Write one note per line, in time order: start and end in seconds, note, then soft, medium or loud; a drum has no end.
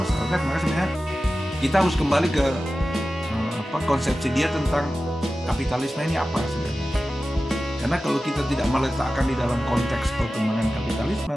0.00 0.11 A3 medium
0.00 2.04 D#4 medium
0.00 0.11 F#4 medium
0.00 2.04 F#4 medium
0.00 2.05 B4 medium
0.09 1.12 D#2 loud
0.09 0.37 D#3 medium
0.09 0.39 B3 medium
0.09 0.38 B3 medium
0.09 0.38 D#4 medium
0.09 0.39 F#4 medium
0.09 kick loud
0.09 open hi-hat medium
0.23 0.65 B3 medium
0.23 0.66 D#4 medium
0.23 0.67 F#4 medium
0.37 0.65 D#3 medium
0.37 0.66 B3 medium
0.37 0.96 C#4 loud
0.37 0.67 D#4 medium
0.37 0.68 F#4 medium
0.37 open hi-hat medium
0.66 0.80 D#3 medium
0.66 0.81 B3 medium
0.66 0.81 D#4 medium
0.66 0.79 F#4 medium
0.66 snare loud
0.66 open hi-hat medium
0.80 0.95 B3 soft
0.80 0.95 D#4 medium
0.80 0.94 F#4 medium
0.93 1.09 D#3 medium
0.93 1.10 B3 medium
0.93 1.80 D#4 medium
0.93 muted overdriven electric guitar stroke soft
0.93 open hi-hat medium
0.97 1.09 D#4 medium
0.97 1.07 F#4 medium
1.08 1.52 B3 soft
1.08 1.52 D#4 medium
1.08 1.51 F#4 medium
1.24 1.49 F#2 medium
1.24 kick loud
1.24 open hi-hat medium
1.37 1.51 B3 medium
1.37 1.52 D#4 medium
1.37 1.52 F#4 medium
1.52 2.03 D#2 medium
1.52 1.80 D#3 medium
1.52 1.81 B3 medium
1.52 1.81 D#4 medium
1.52 1.82 F#4 medium
1.52 open hi-hat medium
1.81 2.08 D#3 medium
1.81 2.09 B3 medium
1.81 2.10 D#4 medium
1.81 2.10 F#4 medium
1.81 snare loud
1.81 open hi-hat medium
1.93 2.08 B3 medium
1.93 2.09 D#4 medium
1.93 2.10 F#4 medium
1.93 kick medium
2.09 2.35 F#2 medium
2.09 2.23 D#3 medium
2.09 2.24 B3 medium
2.09 2.24 D#4 medium
2.09 2.23 F#4 medium
2.09 snare medium
2.24 2.38 B3 medium
2.24 2.39 D#4 medium
2.24 2.38 F#4 medium
2.24 snare medium
2.36 3.40 E2 medium
2.36 2.80 E2 medium
2.36 2.81 B2 medium
2.36 2.81 E3 medium
2.36 2.81 G#3 medium
2.36 2.80 B3 medium
2.36 4.61 E4 medium
2.36 2.79 E4 medium
2.36 4.61 G#4 medium
2.36 4.62 B4 medium
2.36 kick loud
2.36 crash loud
2.66 3.49 C#4 loud
2.66 closed hi-hat medium
2.80 2.95 E3 soft
2.80 2.95 G#3 soft
2.80 2.95 B3 medium
2.80 2.94 E4 soft
2.80 kick medium
2.94 3.23 E2 medium
2.94 3.23 B2 medium
2.94 3.22 E3 medium
2.94 3.23 G#3 medium
2.94 3.24 B3 medium
2.94 3.24 E4 medium
2.94 4.36 G#4 medium
2.94 snare loud
2.94 closed hi-hat medium
3.23 3.37 E3 medium
3.23 3.38 G#3 medium
3.23 3.37 B3 medium
3.23 3.36 E4 medium
3.23 closed hi-hat medium
3.37 3.67 E3 soft
3.37 3.66 G#3 soft
3.37 3.65 B3 soft
3.37 3.64 E4 soft
3.51 5.79 G#3 medium
3.51 3.80 B3 medium
3.51 closed hi-hat medium
3.65 4.07 E3 soft
3.65 4.07 G#3 soft
3.65 4.08 B3 soft
3.65 4.08 E4 medium
3.80 4.06 E2 medium
3.80 4.08 G#3 medium
3.80 6.07 E4 medium
3.80 closed hi-hat medium
4.08 4.37 E2 medium
4.08 4.60 E2 medium
4.08 4.37 B2 medium
4.08 4.35 E3 medium
4.08 4.36 G#3 medium
4.08 5.20 G#3 loud
4.08 4.38 B3 medium
4.08 4.38 E4 medium
4.08 kick medium
4.08 snare loud
4.08 closed hi-hat medium
4.36 4.51 E3 medium
4.36 4.51 G#3 medium
4.36 4.50 B3 medium
4.36 4.49 E4 medium
4.36 5.23 G#4 medium
4.36 closed hi-hat medium
4.50 4.64 E3 soft
4.50 4.64 G#3 soft
4.50 4.65 B3 medium
4.50 4.65 E4 soft
4.64 5.07 E2 medium
4.64 5.68 E2 loud
4.64 5.08 B2 medium
4.64 5.08 E3 medium
4.64 5.08 G#3 medium
4.64 5.08 B3 medium
4.64 6.05 E4 medium
4.64 5.06 E4 medium
4.64 6.05 G#4 medium
4.64 6.05 B4 medium
4.64 kick loud
4.64 closed hi-hat medium
4.94 closed hi-hat medium
5.06 5.21 G#3 soft
5.06 5.21 B3 medium
5.06 5.22 E4 medium
5.06 5.23 B4 medium
5.11 5.21 E3 soft
5.21 5.50 E2 medium
5.21 5.50 B2 medium
5.21 5.49 E3 medium
5.21 5.50 G#3 medium
5.21 5.51 B3 medium
5.21 5.51 E4 medium
5.21 6.64 G#4 medium
5.21 snare loud
5.21 closed hi-hat medium
5.26 5.43 C#5 medium
5.44 5.61 B4 medium
5.50 5.93 E3 medium
5.50 5.94 G#3 medium
5.50 5.93 B3 medium
5.50 5.92 E4 medium
5.50 kick medium
5.50 closed hi-hat medium
5.64 5.81 B4 medium
5.64 kick medium
5.79 8.06 G#3 medium
5.79 5.99 C#5 medium
5.79 closed hi-hat medium
5.93 6.35 E3 medium
5.93 6.36 G#3 soft
5.93 6.36 B3 medium
5.93 6.36 E4 medium
6.00 6.18 B4 medium
6.07 6.34 E2 medium
6.07 8.35 E4 medium
6.07 6.91 E4 medium
6.07 6.94 G#4 soft
6.07 6.93 C#5 medium
6.07 closed hi-hat medium
6.15 6.18 A#4 medium
6.20 6.37 B4 medium
6.35 6.88 D2 medium
6.35 6.64 E2 medium
6.35 6.64 B2 medium
6.35 6.62 E3 medium
6.35 6.63 G#3 loud
6.35 6.64 B3 loud
6.35 6.65 E4 loud
6.35 6.65 B4 medium
6.35 snare loud
6.35 closed hi-hat medium
6.63 6.78 E3 medium
6.63 6.79 G#3 medium
6.63 6.78 B3 medium
6.63 6.76 E4 medium
6.63 7.49 G#4 medium
6.63 closed hi-hat medium
6.78 6.91 E3 soft
6.78 6.91 G#3 soft
6.78 6.92 B3 medium
6.78 6.92 E4 medium
6.91 7.96 C#2 medium
6.91 7.35 C#3 medium
6.91 7.35 E3 medium
6.91 7.36 G#3 medium
6.91 7.11 G#3 loud
6.91 7.35 B3 medium
6.91 9.16 E4 medium
6.91 7.33 E4 medium
6.91 9.16 B4 medium
6.91 9.17 C#5 medium
6.91 kick loud
6.91 closed hi-hat medium
7.09 7.24 B3 medium
7.23 7.36 C#4 medium
7.23 closed hi-hat medium
7.34 7.48 G#3 soft
7.34 7.49 B3 soft
7.34 7.49 E4 soft
7.34 7.49 E4 medium
7.34 kick medium
7.48 7.78 C#3 medium
7.48 7.75 E3 medium
7.48 7.76 G#3 medium
7.48 7.77 B3 medium
7.48 7.78 C#4 loud
7.48 7.78 E4 medium
7.48 snare loud
7.48 closed hi-hat medium
7.76 7.92 E3 medium
7.76 7.92 G#3 medium
7.76 7.93 B3 medium
7.76 8.63 C#4 medium
7.76 7.91 E4 medium
7.76 closed hi-hat medium
7.92 8.22 G#3 soft
7.92 8.21 B3 soft
7.92 8.18 E4 soft
8.07 10.33 G#3 medium
8.07 8.24 B4 medium
8.07 closed hi-hat medium
8.20 8.63 G#3 soft
8.20 8.64 B3 medium
8.20 8.63 E4 medium
8.20 8.39 G#4 loud
8.35 8.61 C#2 medium
8.35 9.77 B3 medium
8.35 8.50 F#4 medium
8.35 closed hi-hat medium
8.51 9.05 E4 medium
8.63 9.15 C#2 medium
8.63 8.92 C#3 medium
8.63 8.90 E3 medium
8.63 8.91 G#3 medium
8.63 8.92 B3 medium
8.63 10.04 C#4 medium
8.63 8.93 E4 medium
8.63 kick medium
8.63 snare loud
8.63 closed hi-hat medium
8.91 9.06 E3 medium
8.91 9.06 G#3 medium
8.91 9.06 B3 medium
8.91 9.04 E4 medium
8.91 closed hi-hat medium
9.05 9.20 G#3 soft
9.05 9.20 B3 medium
9.05 9.20 C#4 medium
9.05 9.20 E4 medium
9.19 10.22 C#2 medium
9.19 9.63 C#3 medium
9.19 9.63 E3 medium
9.19 9.63 G#3 medium
9.19 9.52 B3 medium
9.19 9.63 B3 medium
9.19 11.14 E4 medium
9.19 9.61 E4 medium
9.19 11.15 B4 medium
9.19 11.15 C#5 medium
9.19 kick loud
9.19 closed hi-hat medium
9.49 11.15 C#4 loud
9.49 closed hi-hat medium
9.62 9.77 G#3 soft
9.62 9.77 B3 soft
9.62 9.77 E4 soft
9.76 10.05 C#3 medium
9.76 10.04 E3 medium
9.76 10.05 G#3 medium
9.76 10.06 B3 medium
9.76 10.06 E4 medium
9.76 snare loud
9.76 closed hi-hat medium
10.05 10.19 E3 medium
10.05 10.20 G#3 medium
10.05 10.20 B3 medium
10.05 10.89 C#4 medium
10.05 10.19 E4 medium
10.05 kick medium
10.05 closed hi-hat medium
10.19 10.50 G#3 soft
10.19 10.48 B3 soft
10.19 10.47 E4 medium
10.19 kick medium
10.32 11.27 G#3 medium
10.32 10.61 C#5 medium
10.32 10.35 D#5 medium
10.32 closed hi-hat medium
10.37 10.62 E5 medium
10.48 10.78 G#3 soft
10.48 10.77 B3 medium
10.48 10.75 E4 medium
10.61 10.88 C#2 medium
10.61 11.27 B3 medium
10.61 10.88 C#5 medium
10.61 10.90 E5 medium
10.61 closed hi-hat medium
10.76 10.90 G#3 soft
10.76 10.90 B3 medium
10.76 10.90 E4 soft
10.90 11.27 C#2 medium
10.90 11.18 C#3 medium
10.90 11.17 E3 medium
10.90 11.18 G#3 medium
10.90 11.19 B3 loud
10.90 11.27 C#4 medium
10.90 11.20 E4 medium
10.90 11.18 C#5 medium
10.90 11.19 E5 medium
10.90 snare loud
10.90 closed hi-hat medium
11.16 11.27 E3 medium
11.16 11.27 G#3 medium
11.16 11.27 E4 medium
11.16 11.27 B4 soft
11.16 11.27 C#5 medium
11.16 11.19 D#5 medium
11.16 closed hi-hat medium
11.21 11.27 B3 medium
11.21 11.27 E4 medium
11.21 11.27 E5 medium